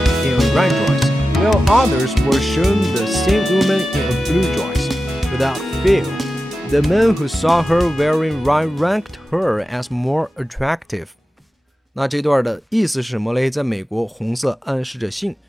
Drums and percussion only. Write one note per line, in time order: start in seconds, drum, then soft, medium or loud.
0.06 kick loud
0.06 snare soft
0.06 open hi-hat medium
0.23 closed hi-hat soft
0.39 snare medium
0.70 high tom medium
0.87 high tom medium
1.02 mid tom medium
1.35 floor tom medium
1.53 floor tom medium
1.67 kick loud
1.67 crash medium
1.85 closed hi-hat medium
2.00 closed hi-hat medium
2.17 kick medium
2.17 closed hi-hat medium
2.32 snare loud
2.50 closed hi-hat soft
2.64 kick medium
2.64 closed hi-hat medium
2.82 snare soft
2.82 closed hi-hat soft
2.96 closed hi-hat medium
3.15 closed hi-hat medium
3.29 kick medium
3.29 closed hi-hat medium
3.46 closed hi-hat medium
3.61 snare loud
3.79 closed hi-hat medium
3.93 closed hi-hat medium
4.11 closed hi-hat medium
4.25 closed hi-hat medium
4.43 closed hi-hat medium
4.57 closed hi-hat medium
4.75 kick medium
4.75 snare soft
4.75 closed hi-hat medium
4.91 snare loud
5.09 closed hi-hat soft
5.23 kick loud
5.23 closed hi-hat medium
5.40 snare soft
5.40 closed hi-hat soft
5.55 closed hi-hat medium
5.73 closed hi-hat medium
5.87 kick medium
5.87 closed hi-hat medium
6.04 closed hi-hat medium
6.20 snare loud
6.37 closed hi-hat medium
6.51 closed hi-hat medium
6.69 closed hi-hat medium
6.84 kick loud
6.84 closed hi-hat medium
7.02 closed hi-hat medium
7.17 closed hi-hat medium
7.34 kick medium
7.34 closed hi-hat medium
7.49 snare loud
7.67 closed hi-hat soft
7.81 kick medium
7.81 snare soft
7.81 closed hi-hat medium
7.98 snare soft
7.98 closed hi-hat soft
8.13 closed hi-hat medium
8.31 closed hi-hat soft
8.45 kick medium
8.45 closed hi-hat medium
8.62 closed hi-hat medium
8.77 snare loud
8.95 closed hi-hat medium
9.09 kick loud
9.09 closed hi-hat medium
9.27 closed hi-hat medium
9.42 closed hi-hat medium
9.59 closed hi-hat medium
9.73 closed hi-hat medium
9.91 kick medium
9.91 closed hi-hat medium
10.06 snare loud
10.24 closed hi-hat soft
10.38 kick medium
10.38 open hi-hat medium
10.56 snare soft
10.56 closed hi-hat soft
10.70 kick medium
10.70 closed hi-hat medium
10.89 closed hi-hat medium
11.03 kick medium
11.03 closed hi-hat medium
11.20 closed hi-hat medium
11.36 snare medium
11.53 snare medium
11.68 snare medium
11.85 snare medium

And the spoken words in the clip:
in a red dress, while others were shown the same woman in a blue dress. Without fail, the men who saw her wearing red ranked her as more attractive. 那这段的意思是什么嘞？在美国，红色暗示着性。